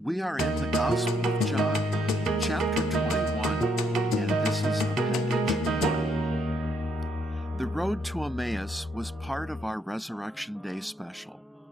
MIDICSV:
0, 0, Header, 1, 4, 480
1, 0, Start_track
1, 0, Key_signature, -6, "minor"
1, 0, Tempo, 339943
1, 549, Time_signature, 4, 2, 24, 8
1, 15089, End_track
2, 0, Start_track
2, 0, Title_t, "Grand piano"
2, 0, Program_c, 0, 0
2, 557, Note_on_c, 0, 51, 72
2, 563, Note_on_c, 0, 63, 73
2, 568, Note_on_c, 0, 75, 77
2, 948, Note_off_c, 0, 51, 0
2, 951, Note_off_c, 0, 63, 0
2, 954, Note_off_c, 0, 75, 0
2, 1037, Note_on_c, 0, 51, 72
2, 1040, Note_on_c, 0, 63, 71
2, 1048, Note_on_c, 0, 75, 77
2, 1231, Note_off_c, 0, 51, 0
2, 1233, Note_off_c, 0, 63, 0
2, 1237, Note_off_c, 0, 75, 0
2, 1284, Note_on_c, 0, 54, 75
2, 1287, Note_on_c, 0, 66, 74
2, 1290, Note_on_c, 0, 70, 74
2, 1672, Note_off_c, 0, 54, 0
2, 1674, Note_off_c, 0, 66, 0
2, 1675, Note_off_c, 0, 70, 0
2, 1755, Note_on_c, 0, 54, 74
2, 1760, Note_on_c, 0, 66, 67
2, 1762, Note_on_c, 0, 70, 70
2, 2147, Note_off_c, 0, 54, 0
2, 2149, Note_off_c, 0, 66, 0
2, 2151, Note_off_c, 0, 70, 0
2, 2228, Note_on_c, 0, 51, 77
2, 2236, Note_on_c, 0, 63, 87
2, 2240, Note_on_c, 0, 75, 89
2, 2622, Note_off_c, 0, 51, 0
2, 2627, Note_off_c, 0, 63, 0
2, 2630, Note_off_c, 0, 75, 0
2, 2719, Note_on_c, 0, 51, 65
2, 2727, Note_on_c, 0, 63, 79
2, 2727, Note_on_c, 0, 75, 71
2, 3109, Note_off_c, 0, 51, 0
2, 3113, Note_off_c, 0, 63, 0
2, 3113, Note_off_c, 0, 75, 0
2, 3191, Note_on_c, 0, 68, 78
2, 3193, Note_on_c, 0, 56, 77
2, 3195, Note_on_c, 0, 70, 70
2, 3584, Note_off_c, 0, 68, 0
2, 3585, Note_off_c, 0, 56, 0
2, 3586, Note_off_c, 0, 70, 0
2, 3672, Note_on_c, 0, 56, 75
2, 3675, Note_on_c, 0, 68, 74
2, 3682, Note_on_c, 0, 70, 76
2, 4064, Note_off_c, 0, 56, 0
2, 4066, Note_off_c, 0, 68, 0
2, 4070, Note_off_c, 0, 70, 0
2, 4157, Note_on_c, 0, 63, 81
2, 4158, Note_on_c, 0, 51, 88
2, 4162, Note_on_c, 0, 75, 86
2, 4350, Note_off_c, 0, 63, 0
2, 4351, Note_off_c, 0, 51, 0
2, 4353, Note_off_c, 0, 75, 0
2, 4400, Note_on_c, 0, 51, 77
2, 4401, Note_on_c, 0, 63, 81
2, 4408, Note_on_c, 0, 75, 84
2, 4788, Note_off_c, 0, 51, 0
2, 4789, Note_off_c, 0, 63, 0
2, 4793, Note_off_c, 0, 75, 0
2, 4875, Note_on_c, 0, 51, 77
2, 4875, Note_on_c, 0, 63, 86
2, 4880, Note_on_c, 0, 75, 80
2, 5068, Note_off_c, 0, 51, 0
2, 5069, Note_off_c, 0, 63, 0
2, 5072, Note_off_c, 0, 75, 0
2, 5113, Note_on_c, 0, 54, 67
2, 5119, Note_on_c, 0, 66, 80
2, 5124, Note_on_c, 0, 70, 73
2, 5504, Note_off_c, 0, 54, 0
2, 5507, Note_off_c, 0, 66, 0
2, 5510, Note_off_c, 0, 70, 0
2, 5587, Note_on_c, 0, 54, 76
2, 5589, Note_on_c, 0, 66, 85
2, 5598, Note_on_c, 0, 70, 78
2, 5980, Note_off_c, 0, 54, 0
2, 5981, Note_off_c, 0, 66, 0
2, 5986, Note_off_c, 0, 70, 0
2, 6067, Note_on_c, 0, 63, 79
2, 6070, Note_on_c, 0, 51, 80
2, 6078, Note_on_c, 0, 75, 88
2, 6460, Note_off_c, 0, 63, 0
2, 6461, Note_off_c, 0, 51, 0
2, 6466, Note_off_c, 0, 75, 0
2, 6546, Note_on_c, 0, 51, 78
2, 6549, Note_on_c, 0, 63, 67
2, 6556, Note_on_c, 0, 75, 74
2, 6939, Note_off_c, 0, 51, 0
2, 6941, Note_off_c, 0, 63, 0
2, 6945, Note_off_c, 0, 75, 0
2, 7025, Note_on_c, 0, 56, 65
2, 7032, Note_on_c, 0, 68, 75
2, 7038, Note_on_c, 0, 70, 77
2, 7418, Note_off_c, 0, 56, 0
2, 7422, Note_off_c, 0, 68, 0
2, 7426, Note_off_c, 0, 70, 0
2, 7507, Note_on_c, 0, 56, 76
2, 7514, Note_on_c, 0, 68, 75
2, 7517, Note_on_c, 0, 70, 82
2, 7899, Note_off_c, 0, 56, 0
2, 7903, Note_off_c, 0, 68, 0
2, 7905, Note_off_c, 0, 70, 0
2, 7991, Note_on_c, 0, 51, 93
2, 8000, Note_on_c, 0, 63, 82
2, 8003, Note_on_c, 0, 75, 84
2, 8185, Note_off_c, 0, 51, 0
2, 8190, Note_off_c, 0, 63, 0
2, 8191, Note_off_c, 0, 75, 0
2, 8231, Note_on_c, 0, 51, 86
2, 8236, Note_on_c, 0, 58, 84
2, 8237, Note_on_c, 0, 61, 79
2, 8241, Note_on_c, 0, 63, 79
2, 8248, Note_on_c, 0, 66, 80
2, 8248, Note_on_c, 0, 70, 102
2, 13592, Note_off_c, 0, 51, 0
2, 13598, Note_off_c, 0, 58, 0
2, 13599, Note_off_c, 0, 61, 0
2, 13603, Note_off_c, 0, 63, 0
2, 13610, Note_off_c, 0, 66, 0
2, 13610, Note_off_c, 0, 70, 0
2, 15089, End_track
3, 0, Start_track
3, 0, Title_t, "Tine electric piano"
3, 0, Program_c, 1, 4
3, 544, Note_on_c, 1, 39, 85
3, 1217, Note_off_c, 1, 39, 0
3, 1256, Note_on_c, 1, 46, 92
3, 1932, Note_off_c, 1, 46, 0
3, 1979, Note_on_c, 1, 44, 77
3, 3104, Note_off_c, 1, 44, 0
3, 3183, Note_on_c, 1, 39, 85
3, 3855, Note_off_c, 1, 39, 0
3, 3893, Note_on_c, 1, 39, 78
3, 5019, Note_off_c, 1, 39, 0
3, 5092, Note_on_c, 1, 46, 97
3, 5768, Note_off_c, 1, 46, 0
3, 5814, Note_on_c, 1, 44, 82
3, 6938, Note_off_c, 1, 44, 0
3, 7018, Note_on_c, 1, 47, 91
3, 7690, Note_off_c, 1, 47, 0
3, 7730, Note_on_c, 1, 39, 91
3, 8160, Note_off_c, 1, 39, 0
3, 8209, Note_on_c, 1, 39, 92
3, 13571, Note_off_c, 1, 39, 0
3, 15089, End_track
4, 0, Start_track
4, 0, Title_t, "Drums"
4, 550, Note_on_c, 9, 63, 31
4, 554, Note_on_c, 9, 60, 61
4, 557, Note_on_c, 9, 70, 67
4, 558, Note_on_c, 9, 65, 62
4, 691, Note_off_c, 9, 63, 0
4, 696, Note_off_c, 9, 60, 0
4, 698, Note_off_c, 9, 70, 0
4, 699, Note_off_c, 9, 65, 0
4, 794, Note_on_c, 9, 60, 32
4, 797, Note_on_c, 9, 63, 38
4, 803, Note_on_c, 9, 70, 30
4, 935, Note_off_c, 9, 60, 0
4, 938, Note_off_c, 9, 63, 0
4, 944, Note_off_c, 9, 70, 0
4, 1032, Note_on_c, 9, 65, 79
4, 1037, Note_on_c, 9, 60, 54
4, 1039, Note_on_c, 9, 63, 86
4, 1055, Note_on_c, 9, 70, 71
4, 1173, Note_off_c, 9, 65, 0
4, 1178, Note_off_c, 9, 60, 0
4, 1180, Note_off_c, 9, 63, 0
4, 1196, Note_off_c, 9, 70, 0
4, 1286, Note_on_c, 9, 70, 28
4, 1427, Note_off_c, 9, 70, 0
4, 1510, Note_on_c, 9, 65, 74
4, 1514, Note_on_c, 9, 60, 59
4, 1518, Note_on_c, 9, 70, 67
4, 1652, Note_off_c, 9, 65, 0
4, 1655, Note_off_c, 9, 60, 0
4, 1660, Note_off_c, 9, 70, 0
4, 1749, Note_on_c, 9, 70, 28
4, 1750, Note_on_c, 9, 63, 33
4, 1751, Note_on_c, 9, 65, 94
4, 1760, Note_on_c, 9, 60, 30
4, 1891, Note_off_c, 9, 70, 0
4, 1892, Note_off_c, 9, 63, 0
4, 1892, Note_off_c, 9, 65, 0
4, 1901, Note_off_c, 9, 60, 0
4, 1982, Note_on_c, 9, 63, 85
4, 1993, Note_on_c, 9, 66, 78
4, 1995, Note_on_c, 9, 70, 70
4, 1997, Note_on_c, 9, 60, 33
4, 1997, Note_on_c, 9, 61, 73
4, 2123, Note_off_c, 9, 63, 0
4, 2134, Note_off_c, 9, 66, 0
4, 2136, Note_off_c, 9, 70, 0
4, 2138, Note_off_c, 9, 60, 0
4, 2138, Note_off_c, 9, 61, 0
4, 2227, Note_on_c, 9, 70, 30
4, 2229, Note_on_c, 9, 65, 69
4, 2231, Note_on_c, 9, 60, 33
4, 2233, Note_on_c, 9, 63, 77
4, 2368, Note_off_c, 9, 70, 0
4, 2371, Note_off_c, 9, 65, 0
4, 2372, Note_off_c, 9, 60, 0
4, 2374, Note_off_c, 9, 63, 0
4, 2469, Note_on_c, 9, 63, 35
4, 2469, Note_on_c, 9, 70, 65
4, 2473, Note_on_c, 9, 65, 88
4, 2477, Note_on_c, 9, 60, 62
4, 2610, Note_off_c, 9, 63, 0
4, 2610, Note_off_c, 9, 70, 0
4, 2615, Note_off_c, 9, 65, 0
4, 2618, Note_off_c, 9, 60, 0
4, 2711, Note_on_c, 9, 70, 32
4, 2717, Note_on_c, 9, 63, 37
4, 2724, Note_on_c, 9, 60, 30
4, 2852, Note_off_c, 9, 70, 0
4, 2859, Note_off_c, 9, 63, 0
4, 2866, Note_off_c, 9, 60, 0
4, 2944, Note_on_c, 9, 63, 91
4, 2945, Note_on_c, 9, 65, 63
4, 2952, Note_on_c, 9, 70, 70
4, 2959, Note_on_c, 9, 60, 49
4, 3085, Note_off_c, 9, 63, 0
4, 3086, Note_off_c, 9, 65, 0
4, 3093, Note_off_c, 9, 70, 0
4, 3100, Note_off_c, 9, 60, 0
4, 3181, Note_on_c, 9, 70, 28
4, 3198, Note_on_c, 9, 65, 91
4, 3322, Note_off_c, 9, 70, 0
4, 3339, Note_off_c, 9, 65, 0
4, 3422, Note_on_c, 9, 70, 73
4, 3430, Note_on_c, 9, 60, 61
4, 3563, Note_off_c, 9, 70, 0
4, 3571, Note_off_c, 9, 60, 0
4, 3671, Note_on_c, 9, 63, 35
4, 3672, Note_on_c, 9, 70, 28
4, 3673, Note_on_c, 9, 65, 65
4, 3678, Note_on_c, 9, 60, 36
4, 3812, Note_off_c, 9, 63, 0
4, 3813, Note_off_c, 9, 70, 0
4, 3814, Note_off_c, 9, 65, 0
4, 3819, Note_off_c, 9, 60, 0
4, 3902, Note_on_c, 9, 65, 104
4, 3905, Note_on_c, 9, 63, 88
4, 3911, Note_on_c, 9, 70, 69
4, 3919, Note_on_c, 9, 60, 33
4, 3919, Note_on_c, 9, 61, 90
4, 4044, Note_off_c, 9, 65, 0
4, 4046, Note_off_c, 9, 63, 0
4, 4052, Note_off_c, 9, 70, 0
4, 4060, Note_off_c, 9, 60, 0
4, 4060, Note_off_c, 9, 61, 0
4, 4143, Note_on_c, 9, 70, 30
4, 4145, Note_on_c, 9, 63, 86
4, 4153, Note_on_c, 9, 60, 33
4, 4285, Note_off_c, 9, 70, 0
4, 4286, Note_off_c, 9, 63, 0
4, 4294, Note_off_c, 9, 60, 0
4, 4383, Note_on_c, 9, 65, 66
4, 4385, Note_on_c, 9, 70, 66
4, 4388, Note_on_c, 9, 60, 59
4, 4524, Note_off_c, 9, 65, 0
4, 4526, Note_off_c, 9, 70, 0
4, 4530, Note_off_c, 9, 60, 0
4, 4618, Note_on_c, 9, 70, 33
4, 4630, Note_on_c, 9, 60, 34
4, 4631, Note_on_c, 9, 63, 37
4, 4760, Note_off_c, 9, 70, 0
4, 4771, Note_off_c, 9, 60, 0
4, 4772, Note_off_c, 9, 63, 0
4, 4851, Note_on_c, 9, 65, 86
4, 4855, Note_on_c, 9, 70, 64
4, 4862, Note_on_c, 9, 60, 55
4, 4862, Note_on_c, 9, 63, 89
4, 4993, Note_off_c, 9, 65, 0
4, 4996, Note_off_c, 9, 70, 0
4, 5003, Note_off_c, 9, 60, 0
4, 5004, Note_off_c, 9, 63, 0
4, 5098, Note_on_c, 9, 63, 37
4, 5098, Note_on_c, 9, 70, 27
4, 5239, Note_off_c, 9, 63, 0
4, 5239, Note_off_c, 9, 70, 0
4, 5335, Note_on_c, 9, 70, 69
4, 5336, Note_on_c, 9, 63, 35
4, 5344, Note_on_c, 9, 65, 67
4, 5347, Note_on_c, 9, 60, 63
4, 5476, Note_off_c, 9, 70, 0
4, 5478, Note_off_c, 9, 63, 0
4, 5486, Note_off_c, 9, 65, 0
4, 5488, Note_off_c, 9, 60, 0
4, 5579, Note_on_c, 9, 65, 93
4, 5582, Note_on_c, 9, 70, 29
4, 5587, Note_on_c, 9, 63, 33
4, 5593, Note_on_c, 9, 60, 35
4, 5720, Note_off_c, 9, 65, 0
4, 5723, Note_off_c, 9, 70, 0
4, 5729, Note_off_c, 9, 63, 0
4, 5734, Note_off_c, 9, 60, 0
4, 5810, Note_on_c, 9, 70, 66
4, 5822, Note_on_c, 9, 63, 90
4, 5830, Note_on_c, 9, 60, 35
4, 5830, Note_on_c, 9, 61, 78
4, 5951, Note_off_c, 9, 70, 0
4, 5963, Note_off_c, 9, 63, 0
4, 5971, Note_off_c, 9, 60, 0
4, 5971, Note_off_c, 9, 61, 0
4, 6051, Note_on_c, 9, 70, 28
4, 6054, Note_on_c, 9, 65, 68
4, 6059, Note_on_c, 9, 63, 84
4, 6072, Note_on_c, 9, 60, 34
4, 6193, Note_off_c, 9, 70, 0
4, 6195, Note_off_c, 9, 65, 0
4, 6201, Note_off_c, 9, 63, 0
4, 6213, Note_off_c, 9, 60, 0
4, 6288, Note_on_c, 9, 70, 71
4, 6296, Note_on_c, 9, 65, 97
4, 6310, Note_on_c, 9, 63, 35
4, 6312, Note_on_c, 9, 60, 68
4, 6430, Note_off_c, 9, 70, 0
4, 6437, Note_off_c, 9, 65, 0
4, 6452, Note_off_c, 9, 63, 0
4, 6454, Note_off_c, 9, 60, 0
4, 6539, Note_on_c, 9, 70, 34
4, 6544, Note_on_c, 9, 60, 34
4, 6547, Note_on_c, 9, 63, 35
4, 6680, Note_off_c, 9, 70, 0
4, 6685, Note_off_c, 9, 60, 0
4, 6689, Note_off_c, 9, 63, 0
4, 6774, Note_on_c, 9, 70, 70
4, 6784, Note_on_c, 9, 65, 70
4, 6788, Note_on_c, 9, 60, 54
4, 6789, Note_on_c, 9, 63, 88
4, 6916, Note_off_c, 9, 70, 0
4, 6925, Note_off_c, 9, 65, 0
4, 6929, Note_off_c, 9, 60, 0
4, 6930, Note_off_c, 9, 63, 0
4, 7018, Note_on_c, 9, 70, 29
4, 7019, Note_on_c, 9, 65, 87
4, 7021, Note_on_c, 9, 63, 38
4, 7159, Note_off_c, 9, 70, 0
4, 7160, Note_off_c, 9, 65, 0
4, 7162, Note_off_c, 9, 63, 0
4, 7257, Note_on_c, 9, 70, 75
4, 7261, Note_on_c, 9, 63, 39
4, 7269, Note_on_c, 9, 60, 65
4, 7399, Note_off_c, 9, 70, 0
4, 7403, Note_off_c, 9, 63, 0
4, 7410, Note_off_c, 9, 60, 0
4, 7494, Note_on_c, 9, 65, 71
4, 7494, Note_on_c, 9, 70, 30
4, 7507, Note_on_c, 9, 63, 32
4, 7518, Note_on_c, 9, 60, 34
4, 7635, Note_off_c, 9, 65, 0
4, 7635, Note_off_c, 9, 70, 0
4, 7648, Note_off_c, 9, 63, 0
4, 7660, Note_off_c, 9, 60, 0
4, 7737, Note_on_c, 9, 65, 95
4, 7743, Note_on_c, 9, 70, 62
4, 7747, Note_on_c, 9, 63, 88
4, 7763, Note_on_c, 9, 60, 33
4, 7763, Note_on_c, 9, 61, 86
4, 7878, Note_off_c, 9, 65, 0
4, 7884, Note_off_c, 9, 70, 0
4, 7888, Note_off_c, 9, 63, 0
4, 7904, Note_off_c, 9, 60, 0
4, 7904, Note_off_c, 9, 61, 0
4, 7969, Note_on_c, 9, 70, 30
4, 7976, Note_on_c, 9, 63, 82
4, 7995, Note_on_c, 9, 60, 35
4, 8110, Note_off_c, 9, 70, 0
4, 8117, Note_off_c, 9, 63, 0
4, 8136, Note_off_c, 9, 60, 0
4, 8210, Note_on_c, 9, 70, 99
4, 8223, Note_on_c, 9, 64, 104
4, 8224, Note_on_c, 9, 66, 104
4, 8232, Note_on_c, 9, 61, 89
4, 8351, Note_off_c, 9, 70, 0
4, 8364, Note_off_c, 9, 64, 0
4, 8365, Note_off_c, 9, 66, 0
4, 8373, Note_off_c, 9, 61, 0
4, 15089, End_track
0, 0, End_of_file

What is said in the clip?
We are in the Gospel of John, chapter 21 and this is Appendage 1. The Road to Emmaus was part of our Resurrection Day special.